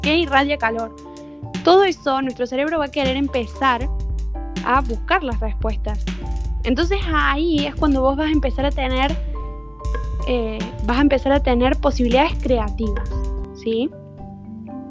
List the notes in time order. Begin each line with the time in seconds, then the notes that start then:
0.04 snare, closed hi-hat
0.22 closed hi-hat
0.27 closed hi-hat
0.32 closed hi-hat
0.37 closed hi-hat
0.41 closed hi-hat
0.60 closed hi-hat
0.79 closed hi-hat
0.98 closed hi-hat
1.17 closed hi-hat
1.54 snare, closed hi-hat
1.73 closed hi-hat
1.78 closed hi-hat
1.83 closed hi-hat
1.88 closed hi-hat
1.92 closed hi-hat
2.30 closed hi-hat
2.68 closed hi-hat
2.87 closed hi-hat
2.93 closed hi-hat
2.99 closed hi-hat
3.05 snare, closed hi-hat
3.24 closed hi-hat
3.34 closed hi-hat
3.43 closed hi-hat
3.49 closed hi-hat
3.56 closed hi-hat
3.62 open hi-hat
3.81 kick, closed hi-hat
4.00 kick, closed hi-hat
4.10 kick
4.19 closed hi-hat
4.56 snare, closed hi-hat
4.75 kick, closed hi-hat
4.80 closed hi-hat
4.85 closed hi-hat
4.90 closed hi-hat
4.94 closed hi-hat
5.32 kick, closed hi-hat
5.61 kick
5.70 closed hi-hat
5.88 kick, closed hi-hat
5.95 closed hi-hat
6.01 closed hi-hat
6.07 snare, closed hi-hat
6.26 kick, closed hi-hat
6.31 closed hi-hat
6.36 closed hi-hat
6.41 closed hi-hat
6.45 kick, closed hi-hat
6.64 closed hi-hat
6.83 kick, closed hi-hat
7.02 kick, closed hi-hat
7.12 kick
7.20 closed hi-hat
7.58 snare, closed hi-hat
7.77 kick, closed hi-hat
7.82 closed hi-hat
7.87 closed hi-hat
7.91 closed hi-hat
7.95 closed hi-hat
8.34 kick, closed hi-hat
8.63 kick
8.71 closed hi-hat
8.90 kick, closed hi-hat
8.97 closed hi-hat
9.03 closed hi-hat
9.09 kick, snare
9.85 kick, closed hi-hat, crash
9.95 cross-stick
10.03 kick, closed hi-hat
10.13 kick
10.22 closed hi-hat
10.60 snare, closed hi-hat
10.79 kick, closed hi-hat
10.84 closed hi-hat
10.89 closed hi-hat
10.93 closed hi-hat
10.97 closed hi-hat
11.36 kick, closed hi-hat
11.64 kick
11.73 closed hi-hat
11.92 kick, closed hi-hat
11.98 closed hi-hat
12.05 closed hi-hat
12.11 snare, closed hi-hat
12.30 kick, closed hi-hat
12.35 closed hi-hat
12.40 closed hi-hat
12.44 closed hi-hat
12.48 kick, closed hi-hat
12.68 closed hi-hat
12.87 kick, closed hi-hat
12.97 cross-stick
13.05 kick, closed hi-hat
13.15 kick
13.24 closed hi-hat